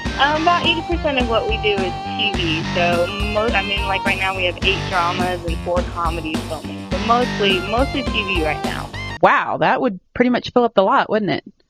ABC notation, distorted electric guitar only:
X:1
M:4/4
L:1/8
Q:1/4=105
K:Gm
V:1 name="Distorted electric guitar" clef=bass
[G,,D,G,] [G,,D,G,] z6 | [G,,D,G,] [G,,D,G,] z6 | [G,,D,G,] [G,,D,G,] z6 | [G,,D,G,] [G,,D,G,] z6 |]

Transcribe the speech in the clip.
Um, about 80% of what we do is TV. So, mo- I mean, like right now we have eight dramas and four comedies filming. So mostly, mostly TV right now. Wow, that would pretty much fill up the lot, wouldn't it?